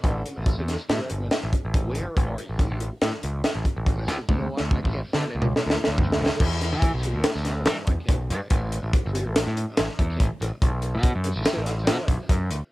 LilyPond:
<<
  \new Staff \with { instrumentName = "Picked electric bass" } { \clef bass \time 5/4 \key a \mixolydian \tempo 4 = 142 a,,8 r16 a,,8 e,8 r16 a,16 r16 g,,8 r16 a,,16 r16 a,,8. g,,16 r16 | a,,8 r16 a,,8 a,,8 r16 a,16 r16 cis,8 r16 a,,16 r16 a,,8. cis,16 r16 | d,8 r16 d,8 a,,8 r16 d16 r16 cis,8 r16 d,16 r16 d,8. cis,16 r16 | e,8. e8 b,,8 d,16 r16 d,8. e16 r16 e,16 r16 b,,8 g,16 r16 |
a,,8. a,,16 r16 g,,8 a,,8 a,8 r16 a,,16 r16 e,8 a,,16 r16 a,,16 r16 | b,,8. b,8 fis,8 a,,16 r16 a,,8. b,16 r16 b,,16 r16 fis,8 d,16 r16 | }
  \new DrumStaff \with { instrumentName = "Drums" } \drummode { \time 5/4 <hh bd>8 hh8 <hh bd>8 <hh sn>8 <hh sn>8 hh8 <hh sn>8 <hh bd>8 <hh bd>8 hh8 | <hh bd>8 hh8 <hh bd>8 hh8 <hh sn>8 hh8 <hh sn>8 <hh bd>8 <hh bd>8 <hh sn>8 | \tuplet 3/2 { <bd tommh>8 r8 sn8 bd8 bd8 r8 sn8 r8 toml8 sn8 sn8 sn8 <bd tomfh>8 sn8 sn8 } | <cymc bd>8 <hh sn>8 <hh bd>8 hh8 <hh sn>8 <hh sn>8 <hh sn>8 <hh bd>8 <hh bd>8 hh8 |
<hh bd>8 hh8 <hh bd>8 hh8 <hh sn>8 hh8 <hh sn>8 <hh bd>8 <hh bd>8 hh8 | <hh bd>8 hh8 <hh bd>8 hh8 <hh sn>8 <hh sn>8 <hh sn>8 <hh bd>8 <hh bd>8 hh8 | }
>>